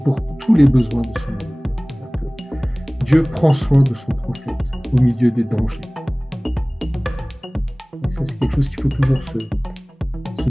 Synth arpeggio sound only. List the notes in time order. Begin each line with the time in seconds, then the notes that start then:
0.06 E3
0.18 F#3
0.30 E3
0.67 F#3
1.16 E3
1.29 F#3
1.40 E3
1.78 F#3
2.27 E3
2.39 F#3
2.52 E3
2.76 F#3
3.25 E3
3.37 F#3
3.50 E3
3.74 F#3
4.24 F#3
4.73 F#3
4.98 F#3
5.71 E3
5.83 F#3
5.96 E3
6.32 F#3
6.81 E3
6.94 F#3
7.06 E3
7.44 F#3
7.93 E3
8.04 F#3
8.17 E3
8.53 F#3
9.03 E3
9.16 F#3
9.27 E3
9.65 F#3
10.14 E3
10.26 F#3
10.39 E3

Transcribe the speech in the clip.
pour tous les besoins de son monde. C'est-à-dire que Dieu prend soin de son prophète au milieu des dangers. Et ça, c'est quelque chose qu'il faut toujours se, se